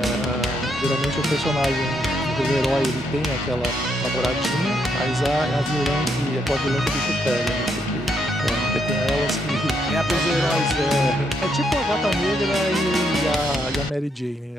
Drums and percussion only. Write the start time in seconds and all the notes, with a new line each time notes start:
0.04 kick, snare
0.24 floor tom
0.44 kick, china
0.84 china
1.04 kick
1.24 snare, china
1.64 kick, china
2.04 kick, china
2.45 china
2.64 kick
2.84 snare, china
3.24 kick, china
3.65 kick, crash, china
4.05 china
4.25 kick
4.44 snare, china
4.85 kick, china
5.25 kick, china
5.66 china
5.86 kick
6.07 snare, china
6.47 kick, china
6.87 kick, china, crash
7.27 china
7.47 kick
7.67 snare, china
8.08 kick, china
8.48 kick, china
8.88 china
9.09 kick
9.29 snare, china
9.70 kick, china
10.10 kick, crash, china
10.50 china
10.71 kick
10.91 snare, china
11.32 kick, china
11.72 kick, china
12.13 kick, china
12.54 snare
12.74 snare
12.94 snare
13.14 snare
13.34 kick, crash, china
13.54 kick
13.75 kick, china